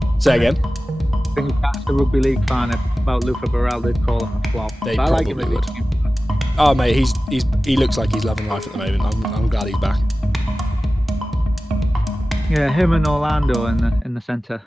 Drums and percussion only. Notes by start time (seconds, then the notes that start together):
0.02 kick
0.27 closed hi-hat, cowbell
0.51 kick
0.64 kick, low woodblock
0.76 closed hi-hat
1.00 kick
1.13 low woodblock
1.25 closed hi-hat
1.38 cowbell
1.49 kick
1.74 closed hi-hat
1.87 low woodblock
1.99 kick
2.23 closed hi-hat
2.36 mid tom
2.48 finger snap, kick
2.61 low woodblock
2.72 closed hi-hat, cowbell
2.97 kick
3.22 closed hi-hat
3.35 low woodblock
3.46 kick
3.71 closed hi-hat
3.95 kick
4.08 mid tom, cowbell, low woodblock
4.20 closed hi-hat
4.45 finger snap, kick
4.57 kick
4.69 closed hi-hat
4.82 low woodblock
4.94 kick
5.18 closed hi-hat
5.43 kick, cowbell
5.56 low woodblock
5.68 closed hi-hat
5.92 kick
6.17 closed hi-hat
6.30 mid tom, low woodblock
6.41 finger snap, kick
6.66 closed hi-hat
6.79 cowbell
6.90 kick
7.03 low woodblock
7.15 closed hi-hat
7.40 kick
7.53 mid tom
7.64 closed hi-hat
7.77 low woodblock
8.02 mid tom
8.13 closed hi-hat, cowbell
8.38 finger snap
8.51 low woodblock
8.63 closed hi-hat
8.87 kick
9.00 low woodblock
9.12 closed hi-hat
9.25 cowbell
9.36 kick
9.61 closed hi-hat
9.74 low woodblock
9.86 kick
10.10 closed hi-hat
10.23 mid tom
10.35 finger snap, kick
10.48 low woodblock
10.59 closed hi-hat, cowbell
10.84 kick
11.09 closed hi-hat
11.21 low woodblock
11.33 kick
11.58 closed hi-hat
11.82 kick
11.95 mid tom, cowbell, low woodblock
12.07 closed hi-hat
12.31 finger snap, kick
12.44 kick
12.56 closed hi-hat
12.69 low woodblock
12.81 kick
13.05 closed hi-hat
13.30 kick, cowbell
13.43 low woodblock
13.54 closed hi-hat
13.79 kick